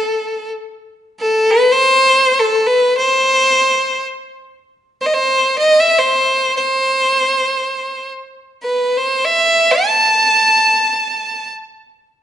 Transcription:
Already playing: A4
1.20 A4
1.50 B4
1.72 C5
2.39 A4
2.67 B4
2.97 C5
5.01 C5
5.06 D#5
5.14 C5
5.58 D#5
5.80 E5
5.99 C5
6.57 C5
8.63 B4
8.97 C5
9.25 E5
9.71 A5

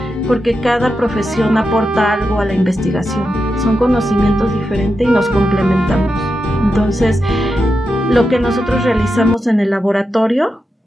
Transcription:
Already playing: A1 C4 F#4
0.11 C4 F#4 A4
0.23 D3 A3 C4 F#4 A4
0.49 G1 D3 F3 A#3 D4 G4
0.79 D3 F3 A#3 D4 G4
1.00 D4
1.06 D2 D3 F3 A#3 D4 G4
1.25 A#3 D4 D#4 G4
1.34 D3 F3 A#3 D4 F4 G4
1.54 D4
1.62 D#2 D#3 G3 A#3 D4 G4
1.80 G4
1.93 D#3 G3 A#3 D4 G4
2.19 A#1 D#3 G3 A#3 D4 G4
2.38 A#3 D4 G4
2.49 D#3 G3 A#3 D4 G4
2.76 D2 D3 A3 C4 F#4 A4
3.05 D3 A3 C4 F#4 A4
3.26 D4
3.33 A1 D3 A3 C4 F#4 A4
3.50 C4 D4 F#4 A4
3.62 D3 A3 C4 F#4 A4
3.80 G4
3.89 G1 D3 F3 A#3 D4 G4
4.18 F1 D3 F3 A#3 D4 G4
4.46 G1 D3 F3 A#3 D4 G4
4.63 A#3 D4 G4
4.74 A1 D3 F3 A#3 D4 G4
5.02 A#1 D3 F3 A#3 D4 G4 A#4
5.19 muted upright bass stroke
5.30 C2 D3 F3 A#3 D4 G4
5.59 D2 D3 F3 A#3 D4 F4 G4
5.75 A#3 D4 G4
5.87 A#1 D3 F3 A#3 D4 D#4 G4
6.07 D4
6.15 G1 D3 F3 A#3 D4 G4
6.43 F1 D3 F3 A#3 D4 G4
6.72 A#1 D3 F3 A#3 D4 G4
6.88 A#3 D4 G4
6.99 F#1 D3 F3 A#3 D4 G4
7.22 G4
7.28 G1 C3 G3 A#3 E4 G4
7.50 A#4
7.56 A#1 C3 G3 A#3 E4 G4 A4
7.84 C2 C3 G3 A#3 E4 G4
8.01 A#3 E4 G4
8.12 E2 C3 G3 A#3 E4 G4
8.33 F4
8.40 F2 F3 A3 C4 F4 G4 A4
8.61 F4
8.68 A2 F3 A3 C4 F4 A4
8.97 G2 F3 A3 C4 F4 A4
9.15 C4 F4 A4
9.25 F2 F3 A3 C4 F4 A4

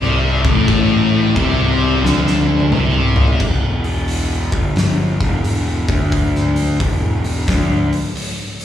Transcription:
Already playing: C2 C3
0.00 crash
0.44 A1 A2, kick
0.68 kick, crash
1.36 C2 C3, kick, crash
2.04 D2 D3, snare
2.27 snare
2.60 high tom
2.72 C2 C3, mid tom
3.16 floor tom
3.28 floor tom
3.40 E1, kick, crash
3.84 open hi-hat
4.08 open hi-hat
4.52 G1, kick, open hi-hat
4.76 snare, open hi-hat
5.21 E1, kick, open hi-hat
5.44 open hi-hat
5.89 D2, kick, open hi-hat
6.12 kick, open hi-hat
6.35 snare
6.56 open hi-hat
6.80 E1, kick, open hi-hat
7.24 open hi-hat
7.48 D2, kick, snare, open hi-hat
7.93 open hi-hat
8.16 open hi-hat
8.60 open hi-hat

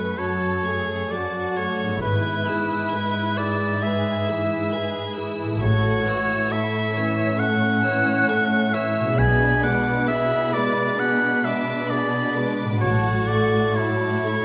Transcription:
Already playing: F#2 A3 C#4 F#4 A4 B4 C#6
0.17 F#3 F#4 A4 C#5 A5
0.63 A3 G#4 A4 C#6
1.10 F#3 F#4 D5 A5
1.56 A3 A4 C#5 C#6
1.83 G#2
1.88 B3 E4
1.96 B4
2.01 G#1 G#2 G#3 E4 B4 G#6
2.46 E3 G#4 E6
2.91 G#3 B4 G#6
3.36 E3 G#4 D5 E6
3.82 G#3 G#4 B4 E5 G#6
4.26 E3 E4 G#4 E6
4.71 G#3 G#4 B4 G#6
5.15 E3 E4 G#4 E6
5.44 A2
5.48 A3
5.53 E4
5.57 E5
5.62 A1 A2 A3 F#4 A4 C#5 C#6
6.05 E3 C#5 E6
6.50 A3 E4 A4 E5 C#6
6.95 E3 C#4 C#5 E6
7.39 A3 A4 F#5 C#6
7.85 E3 C#5 E6
8.28 A3 A4 C#6
8.73 E3 C#5 E5 E6
9.00 B2
9.05 G#3
9.09 G#4
9.13 D5
9.18 B1 B2 B3 D4 G#4 G#5 B5
9.63 G#3 B4 F#5 D6
10.07 B3 E4 G#4 E5 B5
10.53 G#3 B4 D5 D6
10.99 B3 D4 G#4 F#5 B5
11.44 G#3 B4 E5 D6
11.90 B3 G#4 D5 B5
12.35 G#3 B4 D6
12.63 A2 A3
12.72 F#4
12.76 C#5
12.81 A1 A2 F#3 F#4 C#5 A5
13.28 A3 A4 D5 C#6
13.75 F#3 E4 F#4 C#5 A5
14.23 A3 A4 C#6

